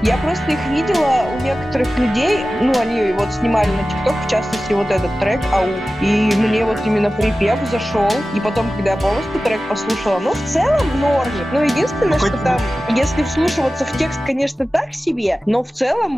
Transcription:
Already playing: twelve-string acoustic guitar B3 D4 G4, harmonium B5
0.03 picked electric bass D#2, overdriven electric guitar D#3 B3 D#4, twelve-string acoustic guitar F#3, harmonium A4 D#5 F#5, kick, ride
0.08 overdriven electric guitar F#4 A4
0.50 twelve-string acoustic guitar A3, ride
0.94 twelve-string acoustic guitar F#4, snare, ride, tambourine
1.39 picked electric bass F#1, twelve-string acoustic guitar D#4, ride
1.84 overdriven electric guitar B3 D#4 F#4 A4, twelve-string acoustic guitar F#4, harmonium A5, kick, ride
2.29 twelve-string acoustic guitar A3, overdriven electric guitar D#4 F#4 A4, ride
2.74 twelve-string acoustic guitar D#4, synth bell D#5 F#5, snare, ride, tambourine
3.19 picked electric bass C2, twelve-string acoustic guitar A3, ride
3.61 picked electric bass D2, overdriven electric guitar D3 A3 C4, twelve-string acoustic guitar F#3, harmonium D4 A4 C6, kick, ride
3.66 overdriven electric guitar F#4 A4
4.08 twelve-string acoustic guitar A3, ride
4.53 twelve-string acoustic guitar F#4, snare, ride, tambourine
4.98 picked electric bass A1, twelve-string acoustic guitar C4, kick, ride
5.41 overdriven electric guitar A3 C4 F#4 A4, twelve-string acoustic guitar F#4, synth bell D5, harmonium D5, kick, ride
5.86 picked electric bass D2, twelve-string acoustic guitar A3, overdriven electric guitar C4 F#4 A4, ride
6.31 twelve-string acoustic guitar C4, snare, ride, tambourine
6.76 picked electric bass D2, twelve-string acoustic guitar A3, ride
7.20 picked electric bass E2, overdriven electric guitar E3 G3 D4, twelve-string acoustic guitar E3, harmonium G4 E5 B5, synth bell E5, kick, ride
7.25 overdriven electric guitar E4 B4
7.66 twelve-string acoustic guitar B3, ride
8.10 twelve-string acoustic guitar G4, snare, ride, tambourine
8.55 picked electric bass B1, twelve-string acoustic guitar D4, ride
8.99 overdriven electric guitar G3 D4 E4 B4, twelve-string acoustic guitar G4, kick, ride
9.44 twelve-string acoustic guitar B3, overdriven electric guitar D4 E4 B4, ride
9.90 twelve-string acoustic guitar D4, snare, ride, tambourine
10.34 picked electric bass D2, twelve-string acoustic guitar B3, ride
10.78 picked electric bass E2, overdriven electric guitar E3 G3 D4, twelve-string acoustic guitar E3, harmonium A5, kick, ride
10.82 overdriven electric guitar E4 B4
11.24 twelve-string acoustic guitar B3, ride
11.69 twelve-string acoustic guitar G4, synth bell F#5, snare, ride, tambourine
12.14 picked electric bass B1, twelve-string acoustic guitar D4, kick, ride
12.57 overdriven electric guitar G3 D4 E4 B4, twelve-string acoustic guitar G4, synth bell E5, kick, ride
13.02 picked electric bass E2, twelve-string acoustic guitar B3, overdriven electric guitar D4 E4 B4, kick, ride
13.48 twelve-string acoustic guitar D4, snare, ride, tambourine
13.93 picked electric bass C2, twelve-string acoustic guitar B3, ride

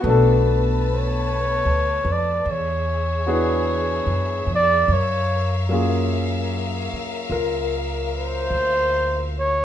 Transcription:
0.00 upright bass B1, grand piano A3 B3 F#4
0.05 grand piano D4, string section B4 A5
0.10 grand piano A4
0.93 flugelhorn C#5
1.65 upright bass D2
2.05 upright bass F2
2.12 flugelhorn D5
2.44 upright bass E2, string section G#4 E5
2.51 flugelhorn C#5
3.26 grand piano B3 D4 E4 F#4 G#4
4.06 upright bass F#2
4.46 upright bass F2
4.55 flugelhorn D5
4.88 upright bass F#2, string section A#4 F5
4.93 flugelhorn C#5
5.69 grand piano F#3 A#3 C#4 F4
5.74 grand piano G#4
6.93 muted upright bass stroke
7.30 upright bass C#2, grand piano F4 A#4
8.17 flugelhorn C5
8.50 upright bass D2
9.39 flugelhorn C#5

